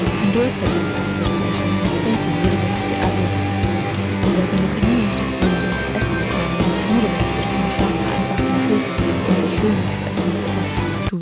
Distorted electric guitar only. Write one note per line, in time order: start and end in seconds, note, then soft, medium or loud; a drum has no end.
0.05 0.34 G2 medium
0.05 0.36 D3 loud
0.10 0.38 G3 loud
0.35 0.64 G2 medium
0.35 0.53 D3 medium
0.35 0.49 G3 medium
0.50 0.69 G3 medium
0.54 0.66 D3 medium
0.65 0.95 G2 medium
0.65 0.97 D3 loud
0.69 0.99 G3 loud
0.95 1.40 G2 medium
0.95 1.11 D3 medium
1.00 1.11 G3 medium
1.11 muted distorted electric guitar stroke soft
1.39 1.58 G3 medium
1.44 1.56 D3 medium
1.54 1.82 G2 medium
1.54 1.70 D3 medium
1.54 1.70 G3 medium
1.70 muted distorted electric guitar stroke medium
1.84 2.43 G2 loud
1.84 2.32 D3 loud
1.88 2.28 G3 loud
2.29 2.48 G3 medium
2.33 2.45 D3 medium
2.45 2.73 G2 medium
2.45 2.75 D3 medium
2.45 2.78 G3 loud
2.74 3.02 G2 medium
2.74 2.91 D3 medium
2.78 2.89 G3 medium
2.89 3.05 D3 medium
2.89 3.08 G3 medium
3.03 3.32 G2 loud
3.03 3.35 D3 loud
3.08 3.37 G3 loud
3.33 3.78 G2 medium
3.33 3.48 D3 medium
3.37 3.49 G3 medium
3.49 muted distorted electric guitar stroke medium
3.77 3.97 G3 medium
3.81 3.94 D3 medium
3.93 4.23 G2 medium
3.93 4.09 D3 medium
3.97 4.09 G3 medium
4.09 muted distorted electric guitar stroke medium
4.24 4.81 G2 loud
4.24 4.70 D3 loud
4.24 4.67 G3 loud
4.67 4.81 D3 medium
4.67 4.84 G3 medium
4.82 5.11 C3 medium
4.82 5.14 G3 loud
4.86 5.15 C4 loud
5.12 5.40 C3 medium
5.12 5.30 G3 medium
5.12 5.26 C4 medium
5.27 5.43 G3 medium
5.27 5.45 C4 medium
5.41 5.72 C3 loud
5.41 5.74 G3 loud
5.46 5.76 C4 loud
5.72 6.16 C3 medium
5.72 5.88 G3 medium
5.76 5.86 C4 medium
5.88 muted distorted electric guitar stroke medium
6.16 6.32 G3 medium
6.16 6.33 C4 medium
6.31 6.58 C3 medium
6.31 6.46 G3 medium
6.35 6.45 C4 medium
6.46 muted distorted electric guitar stroke medium
6.60 7.18 C3 loud
6.60 7.07 G3 loud
6.60 7.03 C4 loud
7.04 7.20 G3 medium
7.04 7.22 C4 medium
7.19 7.47 C3 medium
7.19 7.49 G3 loud
7.19 7.51 C4 loud
7.48 7.77 C3 medium
7.48 7.66 G3 medium
7.48 7.62 C4 medium
7.63 7.81 C4 medium
7.68 7.79 G3 medium
7.78 8.07 C3 loud
7.78 8.10 G3 loud
7.82 8.11 C4 loud
8.09 8.53 C3 medium
8.09 8.24 G3 medium
8.09 8.23 C4 medium
8.24 muted distorted electric guitar stroke medium
8.51 8.70 C4 medium
8.55 8.68 G3 medium
8.67 8.96 C3 medium
8.67 8.83 G3 medium
8.71 8.82 C4 medium
8.83 muted distorted electric guitar stroke soft
8.97 9.55 C3 medium
8.97 9.44 G3 loud
8.97 9.39 C4 loud
9.40 9.54 C4 medium
9.45 9.57 G3 medium
9.56 9.86 G2 medium
9.56 9.88 D3 loud
9.60 9.89 G3 medium
9.86 10.16 G2 medium
9.86 10.18 D3 medium
9.86 10.20 G3 medium
10.16 10.46 G2 medium
10.16 10.34 D3 medium
10.21 10.31 G3 loud
10.32 10.48 D3 medium
10.32 10.50 G3 medium
10.46 10.91 G2 medium
10.46 10.64 D3 medium
10.46 10.62 G3 medium
10.62 10.94 D3 medium
10.62 10.91 G3 medium
10.92 11.07 D3 medium
10.92 11.08 G3 medium